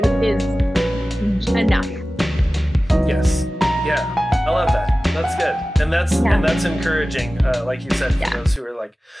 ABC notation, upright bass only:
X:1
M:4/4
L:1/16
Q:"Swing 16ths" 1/4=84
K:G#m
V:1 name="Upright bass" clef=bass
G,,,3 z A,,,4 D,,4 =D,,3 z | C,,3 z B,,,4 G,,,4 E,,3 z | D,,3 z A,,,4 A,,,4 =A,,,3 z |]